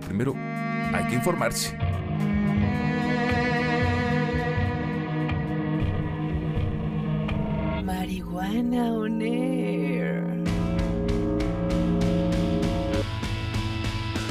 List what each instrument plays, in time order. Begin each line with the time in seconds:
Already playing: ambient pad D#3 G#3 C#4 F#4 A#4
0.33 cello A#3
1.56 ambient pad D#4
2.16 cello G#3
2.63 cello B3
5.83 ambient pad F3
6.05 ambient pad G#4
6.28 ambient pad A#3
7.99 ambient pad C#5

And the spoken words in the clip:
Primero hay que informarse. Marihuana on air.